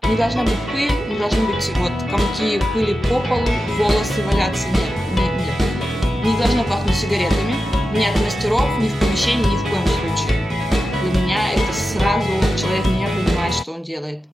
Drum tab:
CC |----------------|----------------|x---------------|----------------|
HH |x---x---x---x---|x---x---x-------|--o-x-o-x-o-x-o-|x-o-x-o-x-o-x-o-|
SD |----o-------o---|----o-------o---|----o-------o---|----o-------o---|
T2 |----------------|--------------o-|----------------|----------------|
FT |----------------|---------------o|----------------|----------------|
BD |o---o---o---o---|o---o---o---o---|o---o---o---o---|o---o---o---o---|

CC |----------------|----------------|----------------|----------------|
HH |x-o-x-o-x-o-x-o-|x-o-x-o-x-o-x-o-|x-o-x-o-x-o-x-o-|x-o-x-o-x-o-x-o-|
SD |----o-------o---|----o-------o---|----o-------o---|----o-------o---|
T2 |----------------|----------------|----------------|----------------|
FT |----------------|----------------|----------------|----------------|
BD |o---o---o---o---|o---o---o---o---|o---o---o---o---|o---o---o---o---|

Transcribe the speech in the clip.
Не должна быть пыль, не должны быть вот комки пыли по полу, волосы валяться. Нет, не, нет. Не должно пахнуть сигаретами. Ни от мастеров, ни в помещении, ни в коем случае для меня это сразу человек не понимает, что он делает.